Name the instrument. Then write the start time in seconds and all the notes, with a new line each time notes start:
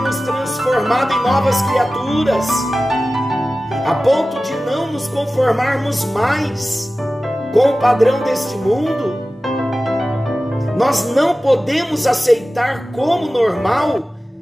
grand piano
0.05 F#3 C4 D4 D6 F#6
0.28 A5 D6
0.44 D3
0.59 C6 E6
0.72 D6 F#6
0.85 F#3 C4 D4 C6 E6
1.11 B5 D6
1.26 G2
1.51 G5 B5
1.67 G3 B3 D4 A5 C6
1.92 B5 D6
2.07 D2
2.32 A5 C6
2.48 B1 B2 B5 D6
2.73 E5 G5
2.90 C3 F#5 A5
3.14 G5 B5
3.30 G3 C4 E4 F#5 A5
3.71 C#3 E5 G5
3.85 D5 F#5
3.99 C#5 E5
4.11 G3 A#3 E4 C#5 E5
4.36 A4 C#5
4.52 D3 B4 D5
4.93 G3 B3 D4
5.34 D3
5.75 F#3 A3 D4
6.01 D4 A4
6.17 G2 B3
6.41 G4 B4
6.58 G3 B3 D4
6.98 D3 F#4 A4 D5
7.23 C5 E5
7.38 F#3 C4 D4
7.64 A4 C5
7.80 A2 A4 D5
8.05 A4 C5
8.20 F#3 C4 D4 A4 D5
8.45 G4 B4
8.62 B2
8.86 B4 D5
9.02 G3 B3 D4
9.44 C3 E4 G4 C5
9.58 C5 E5
9.73 E5 G5
9.86 G3 C4 E4 C5 E5
10.00 D5 F#5
10.13 C5 E5
10.26 C3 D#4 B4 D5
10.52 A4 C5
10.68 G3 C4 D#4 C5 D#5
10.81 B4 D5
10.96 C5 D#5
11.09 D3 B4 D5
11.49 G3 B3 D4
11.91 D3 F#4
12.32 F#3 A3 D4
12.73 B2
12.98 G4 B4
13.15 G3 B3 D4
13.55 E2 G#3 B4 D5
13.79 C5 E5